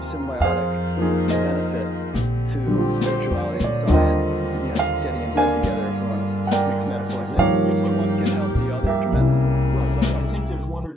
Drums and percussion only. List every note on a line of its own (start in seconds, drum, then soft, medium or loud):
0.41 brush sweep soft
1.28 snare soft
1.28 hi-hat pedal medium
2.15 brush sweep soft
2.15 snare soft
3.01 snare soft
3.01 hi-hat pedal soft
3.59 snare soft
3.87 brush sweep soft
3.87 snare soft
4.75 snare soft
4.75 hi-hat pedal soft
5.62 brush sweep soft
5.62 snare soft
6.51 snare soft
6.51 hi-hat pedal medium
7.09 snare soft
7.39 brush sweep soft
8.25 snare soft
8.25 hi-hat pedal soft
9.13 brush sweep soft
10.02 snare soft
10.02 hi-hat pedal soft